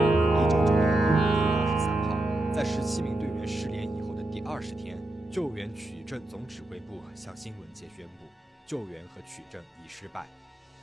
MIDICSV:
0, 0, Header, 1, 3, 480
1, 0, Start_track
1, 0, Tempo, 359281
1, 14092, End_track
2, 0, Start_track
2, 0, Title_t, "Santur"
2, 0, Program_c, 0, 15
2, 0, Note_on_c, 0, 63, 79
2, 0, Note_on_c, 0, 65, 93
2, 0, Note_on_c, 0, 68, 107
2, 0, Note_on_c, 0, 70, 92
2, 1734, Note_off_c, 0, 70, 0
2, 2043, Note_off_c, 0, 68, 0
2, 2633, Note_off_c, 0, 65, 0
2, 3034, Note_off_c, 0, 63, 0
2, 14092, End_track
3, 0, Start_track
3, 0, Title_t, "Tanpura"
3, 0, Program_c, 1, 104
3, 0, Note_on_c, 1, 39, 77
3, 0, Note_on_c, 1, 44, 72
3, 0, Note_on_c, 1, 51, 67
3, 164, Note_off_c, 1, 39, 0
3, 169, Note_on_c, 1, 39, 72
3, 814, Note_off_c, 1, 44, 0
3, 814, Note_on_c, 1, 44, 74
3, 1445, Note_off_c, 1, 51, 0
3, 1445, Note_on_c, 1, 51, 72
3, 9721, Note_off_c, 1, 39, 0
3, 10366, Note_off_c, 1, 44, 0
3, 10997, Note_off_c, 1, 51, 0
3, 14092, End_track
0, 0, End_of_file